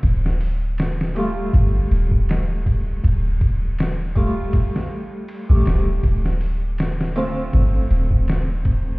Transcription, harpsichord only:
X:1
M:4/4
L:1/16
Q:"Swing 16ths" 1/4=80
K:F
V:1 name="Harpsichord"
z6 [G,A,F]8- [G,A,F]2- | [G,A,F]6 [G,A,F]6- [G,A,F] [G,A,G]3 | z6 [D,A,CF]8- [D,A,CF]2 |]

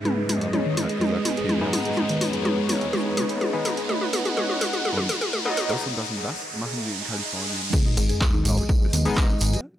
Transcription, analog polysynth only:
X:1
M:4/4
L:1/16
Q:1/4=125
K:G#m
V:1 name="Analog polysynth"
z12 z [G,B,D]3- | [G,B,D]12- [G,B,D] [G,B,D]3 | z12 z [F,B,D]3 | z16 |
z8 z3 [G,B,D]2 z3 |]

